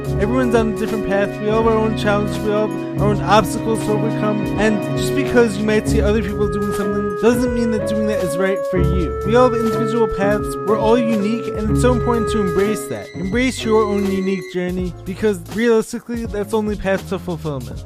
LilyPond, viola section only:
\new Staff \with { instrumentName = "Viola section" } { \time 3/4 \key b \mixolydian \tempo 4 = 62 <b fis'>2. | <b fis'>2. | r4 <gis e'>4 <gis e'>4 | r4 <e e'>4 <gis e'>4 |
r4 <b fis'>4 <b fis'>4 | }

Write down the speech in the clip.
Everyone's on a different path. We all have our own challenges. We all have our own obstacles to overcome. And just because you might see other people doing something doesn't mean that doing that is right for you. We all have individual paths. We're all unique, and it's so important to embrace that. Embrace your own unique journey because realistically, that's only path to fulfillment.